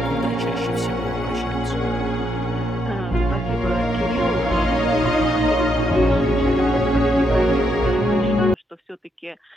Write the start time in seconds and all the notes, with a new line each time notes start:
Already playing: A#1 A#2 A#3 C4 C#4 A#4 C5 F5
0.34 F#5
1.03 G#4
1.73 A#4
3.11 A#1 A#2 F4 C#5 F5, taiko
3.28 A#1 C#4
3.46 A#1 A#3 A#4
3.63 A#1 F4, taiko
3.82 D#4 D#5
3.99 A#1 A#3
4.15 A#1 F4, taiko
4.33 A#1 C#4
4.50 A#1 D#4 F4 D#5, taiko
4.69 A#1 C#4
4.87 F5
5.03 A#1 F4, taiko
5.20 A#1 C#4
5.38 A#1 A#3
5.56 A#1 F4
5.74 A#1 C#4
5.90 A#1 A#2 C#4 F#4 G#4 C#5, taiko
6.08 A#1 C#4
6.25 A#1 G#3
6.42 A#1 F#4, taiko
6.59 F#5
6.77 A#1 G#3
6.95 A#1 F#4, taiko
7.13 A#1 C#4
7.29 A#1 A#3 F#4 A#4 D#5, taiko
7.47 A#1 C#4
7.82 A#1 F#4, taiko
7.99 A#1 G#3 C#4 G#4
8.17 A#1 G#3
8.34 A#1 F#4